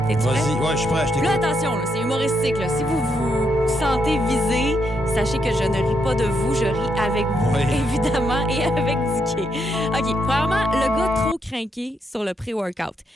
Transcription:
0, 0, Header, 1, 4, 480
1, 0, Start_track
1, 0, Key_signature, 0, "minor"
1, 0, Tempo, 1183432
1, 107, Time_signature, 4, 2, 24, 8
1, 2988, Tempo, 1197605
1, 4571, End_track
2, 0, Start_track
2, 0, Title_t, "Ambient pad"
2, 0, Program_c, 0, 92
2, 0, Note_on_c, 0, 69, 78
2, 4571, Note_off_c, 0, 69, 0
2, 4571, End_track
3, 0, Start_track
3, 0, Title_t, "Bass clarinet"
3, 0, Program_c, 1, 71
3, 0, Note_on_c, 1, 50, 74
3, 96, Note_on_c, 1, 52, 90
3, 102, Note_off_c, 1, 50, 0
3, 954, Note_off_c, 1, 52, 0
3, 1061, Note_on_c, 1, 50, 87
3, 1295, Note_on_c, 1, 48, 84
3, 1301, Note_off_c, 1, 50, 0
3, 1533, Note_on_c, 1, 52, 88
3, 1540, Note_off_c, 1, 48, 0
3, 1899, Note_off_c, 1, 52, 0
3, 2009, Note_on_c, 1, 48, 88
3, 2734, Note_on_c, 1, 52, 86
3, 2740, Note_off_c, 1, 48, 0
3, 2976, Note_on_c, 1, 50, 88
3, 2982, Note_off_c, 1, 52, 0
3, 3217, Note_on_c, 1, 52, 90
3, 3223, Note_off_c, 1, 50, 0
3, 3451, Note_off_c, 1, 52, 0
3, 3454, Note_on_c, 1, 52, 95
3, 3815, Note_off_c, 1, 52, 0
3, 3935, Note_on_c, 1, 57, 101
3, 4571, Note_off_c, 1, 57, 0
3, 4571, End_track
4, 0, Start_track
4, 0, Title_t, "Synth drone"
4, 0, Program_c, 2, 95
4, 0, Note_on_c, 2, 33, 72
4, 0, Note_on_c, 2, 45, 64
4, 4571, Note_off_c, 2, 33, 0
4, 4571, Note_off_c, 2, 45, 0
4, 4571, End_track
0, 0, End_of_file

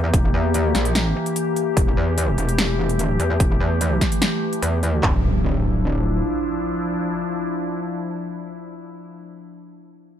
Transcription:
0, 0, Header, 1, 5, 480
1, 0, Start_track
1, 0, Key_signature, -1, "minor"
1, 0, Tempo, 408163
1, 159, Time_signature, 4, 2, 24, 8
1, 11987, End_track
2, 0, Start_track
2, 0, Title_t, "Ambient pad"
2, 0, Program_c, 0, 92
2, 0, Note_on_c, 0, 52, 78
2, 0, Note_on_c, 0, 58, 70
2, 0, Note_on_c, 0, 67, 88
2, 2041, Note_off_c, 0, 58, 0
2, 2078, Note_on_c, 0, 57, 72
2, 5872, Note_off_c, 0, 52, 0
2, 5872, Note_off_c, 0, 67, 0
2, 5880, Note_off_c, 0, 57, 0
2, 5918, Note_on_c, 0, 62, 70
2, 5918, Note_on_c, 0, 64, 84
2, 5919, Note_on_c, 0, 53, 77
2, 10652, Note_off_c, 0, 53, 0
2, 10652, Note_off_c, 0, 62, 0
2, 10652, Note_off_c, 0, 64, 0
2, 11987, End_track
3, 0, Start_track
3, 0, Title_t, "Wobble bass"
3, 0, Program_c, 1, 39
3, 0, Note_on_c, 1, 40, 90
3, 140, Note_off_c, 1, 40, 0
3, 159, Note_on_c, 1, 28, 85
3, 380, Note_off_c, 1, 28, 0
3, 399, Note_on_c, 1, 40, 86
3, 860, Note_off_c, 1, 40, 0
3, 879, Note_on_c, 1, 34, 94
3, 1340, Note_off_c, 1, 34, 0
3, 2079, Note_on_c, 1, 28, 89
3, 2300, Note_off_c, 1, 28, 0
3, 2319, Note_on_c, 1, 40, 94
3, 2780, Note_off_c, 1, 40, 0
3, 2799, Note_on_c, 1, 28, 92
3, 3469, Note_off_c, 1, 28, 0
3, 3469, Note_on_c, 1, 27, 92
3, 3740, Note_off_c, 1, 27, 0
3, 3758, Note_on_c, 1, 40, 86
3, 3980, Note_off_c, 1, 40, 0
3, 3999, Note_on_c, 1, 28, 87
3, 4220, Note_off_c, 1, 28, 0
3, 4238, Note_on_c, 1, 40, 88
3, 4700, Note_off_c, 1, 40, 0
3, 5438, Note_on_c, 1, 40, 87
3, 5900, Note_off_c, 1, 40, 0
3, 5918, Note_on_c, 1, 26, 88
3, 7311, Note_off_c, 1, 26, 0
3, 11987, End_track
4, 0, Start_track
4, 0, Title_t, "Impact"
4, 0, Program_c, 2, 103
4, 5918, Note_on_c, 2, 60, 64
4, 11052, Note_off_c, 2, 60, 0
4, 11987, End_track
5, 0, Start_track
5, 0, Title_t, "Drums"
5, 159, Note_on_c, 9, 36, 107
5, 160, Note_on_c, 9, 42, 71
5, 277, Note_off_c, 9, 36, 0
5, 277, Note_off_c, 9, 42, 0
5, 639, Note_on_c, 9, 42, 75
5, 757, Note_off_c, 9, 42, 0
5, 879, Note_on_c, 9, 38, 53
5, 879, Note_on_c, 9, 42, 48
5, 997, Note_off_c, 9, 38, 0
5, 997, Note_off_c, 9, 42, 0
5, 1003, Note_on_c, 9, 42, 49
5, 1119, Note_off_c, 9, 42, 0
5, 1119, Note_on_c, 9, 38, 103
5, 1119, Note_on_c, 9, 42, 71
5, 1237, Note_off_c, 9, 38, 0
5, 1237, Note_off_c, 9, 42, 0
5, 1484, Note_on_c, 9, 42, 47
5, 1600, Note_off_c, 9, 42, 0
5, 1600, Note_on_c, 9, 42, 77
5, 1717, Note_off_c, 9, 42, 0
5, 1840, Note_on_c, 9, 42, 47
5, 1957, Note_off_c, 9, 42, 0
5, 2079, Note_on_c, 9, 36, 99
5, 2080, Note_on_c, 9, 42, 69
5, 2196, Note_off_c, 9, 36, 0
5, 2197, Note_off_c, 9, 42, 0
5, 2560, Note_on_c, 9, 42, 74
5, 2677, Note_off_c, 9, 42, 0
5, 2799, Note_on_c, 9, 42, 50
5, 2917, Note_off_c, 9, 42, 0
5, 2924, Note_on_c, 9, 42, 49
5, 3039, Note_off_c, 9, 42, 0
5, 3039, Note_on_c, 9, 38, 102
5, 3039, Note_on_c, 9, 42, 71
5, 3157, Note_off_c, 9, 38, 0
5, 3157, Note_off_c, 9, 42, 0
5, 3404, Note_on_c, 9, 42, 47
5, 3519, Note_off_c, 9, 42, 0
5, 3519, Note_on_c, 9, 42, 75
5, 3637, Note_off_c, 9, 42, 0
5, 3759, Note_on_c, 9, 42, 50
5, 3877, Note_off_c, 9, 42, 0
5, 3999, Note_on_c, 9, 36, 100
5, 3999, Note_on_c, 9, 42, 68
5, 4116, Note_off_c, 9, 36, 0
5, 4117, Note_off_c, 9, 42, 0
5, 4480, Note_on_c, 9, 42, 79
5, 4597, Note_off_c, 9, 42, 0
5, 4719, Note_on_c, 9, 36, 54
5, 4720, Note_on_c, 9, 38, 57
5, 4720, Note_on_c, 9, 42, 50
5, 4836, Note_off_c, 9, 36, 0
5, 4837, Note_off_c, 9, 38, 0
5, 4837, Note_off_c, 9, 42, 0
5, 4844, Note_on_c, 9, 42, 50
5, 4959, Note_off_c, 9, 42, 0
5, 4959, Note_on_c, 9, 38, 109
5, 4959, Note_on_c, 9, 42, 80
5, 5077, Note_off_c, 9, 38, 0
5, 5077, Note_off_c, 9, 42, 0
5, 5324, Note_on_c, 9, 42, 48
5, 5439, Note_off_c, 9, 42, 0
5, 5439, Note_on_c, 9, 42, 75
5, 5557, Note_off_c, 9, 42, 0
5, 5679, Note_on_c, 9, 42, 48
5, 5797, Note_off_c, 9, 42, 0
5, 5918, Note_on_c, 9, 36, 92
5, 5918, Note_on_c, 9, 39, 81
5, 6036, Note_off_c, 9, 36, 0
5, 6036, Note_off_c, 9, 39, 0
5, 11987, End_track
0, 0, End_of_file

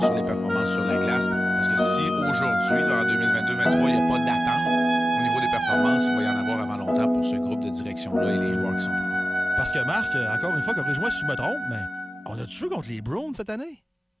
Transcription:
0, 0, Header, 1, 3, 480
1, 0, Start_track
1, 0, Tempo, 891530
1, 17, Time_signature, 4, 2, 24, 8
1, 1458, Tempo, 949367
1, 1938, Tempo, 1001669
1, 2418, Tempo, 1065719
1, 2898, Tempo, 1153846
1, 3378, Tempo, 1263158
1, 3858, Tempo, 1310044
1, 5756, End_track
2, 0, Start_track
2, 0, Title_t, "Harmonica"
2, 0, Program_c, 0, 22
2, 264, Note_on_c, 0, 70, 68
2, 720, Note_on_c, 0, 78, 72
2, 728, Note_off_c, 0, 70, 0
2, 966, Note_on_c, 0, 75, 72
2, 974, Note_off_c, 0, 78, 0
2, 1203, Note_on_c, 0, 77, 66
2, 1211, Note_off_c, 0, 75, 0
2, 1448, Note_on_c, 0, 78, 78
2, 1456, Note_off_c, 0, 77, 0
2, 1934, Note_off_c, 0, 78, 0
2, 1936, Note_on_c, 0, 80, 80
2, 2880, Note_off_c, 0, 80, 0
2, 2880, Note_on_c, 0, 78, 80
2, 3361, Note_off_c, 0, 78, 0
2, 3861, Note_on_c, 0, 78, 56
2, 5360, Note_off_c, 0, 78, 0
2, 5756, End_track
3, 0, Start_track
3, 0, Title_t, "Grand piano"
3, 0, Program_c, 1, 0
3, 0, Control_c, 1, 64, 127
3, 8, Note_on_c, 1, 58, 97
3, 12, Note_on_c, 1, 42, 67
3, 12, Note_on_c, 1, 66, 90
3, 13, Note_on_c, 1, 30, 64
3, 15, Note_on_c, 1, 75, 112
3, 23, Control_c, 1, 64, 0
3, 114, Control_c, 1, 64, 127
3, 444, Note_off_c, 1, 58, 0
3, 446, Note_off_c, 1, 66, 0
3, 447, Note_off_c, 1, 75, 0
3, 483, Note_on_c, 1, 58, 57
3, 487, Note_on_c, 1, 66, 51
3, 488, Note_on_c, 1, 75, 64
3, 923, Note_off_c, 1, 58, 0
3, 925, Note_off_c, 1, 66, 0
3, 926, Note_off_c, 1, 75, 0
3, 962, Note_on_c, 1, 58, 61
3, 964, Note_on_c, 1, 66, 54
3, 965, Note_on_c, 1, 75, 67
3, 1413, Note_off_c, 1, 58, 0
3, 1414, Note_off_c, 1, 66, 0
3, 1415, Note_off_c, 1, 75, 0
3, 1453, Note_on_c, 1, 58, 58
3, 1455, Note_on_c, 1, 66, 49
3, 1457, Note_on_c, 1, 75, 61
3, 1894, Note_off_c, 1, 58, 0
3, 1895, Note_off_c, 1, 66, 0
3, 1896, Note_off_c, 1, 75, 0
3, 1916, Note_off_c, 1, 42, 0
3, 1917, Note_off_c, 1, 30, 0
3, 1932, Note_on_c, 1, 59, 72
3, 1934, Note_on_c, 1, 40, 52
3, 1935, Note_on_c, 1, 52, 49
3, 1936, Note_on_c, 1, 68, 67
3, 1939, Note_on_c, 1, 76, 87
3, 1945, Control_c, 1, 64, 0
3, 2017, Control_c, 1, 64, 127
3, 2374, Note_off_c, 1, 59, 0
3, 2375, Note_off_c, 1, 68, 0
3, 2377, Note_off_c, 1, 76, 0
3, 2413, Note_on_c, 1, 59, 54
3, 2416, Note_on_c, 1, 68, 48
3, 2418, Note_on_c, 1, 76, 61
3, 2854, Note_off_c, 1, 59, 0
3, 2855, Note_off_c, 1, 68, 0
3, 2857, Note_off_c, 1, 76, 0
3, 2892, Note_on_c, 1, 59, 64
3, 2895, Note_on_c, 1, 68, 62
3, 2899, Note_on_c, 1, 76, 68
3, 3333, Note_off_c, 1, 59, 0
3, 3334, Note_off_c, 1, 68, 0
3, 3336, Note_off_c, 1, 76, 0
3, 3375, Note_on_c, 1, 59, 58
3, 3377, Note_on_c, 1, 68, 55
3, 3378, Note_on_c, 1, 76, 65
3, 3814, Note_off_c, 1, 59, 0
3, 3815, Note_off_c, 1, 68, 0
3, 3816, Note_off_c, 1, 76, 0
3, 3842, Note_off_c, 1, 40, 0
3, 3842, Note_off_c, 1, 52, 0
3, 3850, Note_on_c, 1, 58, 57
3, 3858, Note_on_c, 1, 42, 52
3, 3858, Note_on_c, 1, 66, 48
3, 3864, Control_c, 1, 64, 0
3, 3865, Note_on_c, 1, 75, 64
3, 3924, Control_c, 1, 64, 127
3, 5349, Note_off_c, 1, 58, 0
3, 5357, Note_off_c, 1, 42, 0
3, 5358, Note_off_c, 1, 66, 0
3, 5364, Note_off_c, 1, 75, 0
3, 5756, End_track
0, 0, End_of_file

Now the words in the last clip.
sur les performances sur la glace. Parce que si aujourd'hui, là, en 2022-2023, il n'y a pas d'attente au niveau des performances, il va y en avoir avant longtemps pour ce groupe de direction-là et les joueurs qui sont présents. Parce que Marc, euh, encore une fois, corrige-moi si je me trompe, mais on a joué contre les Browns cette année?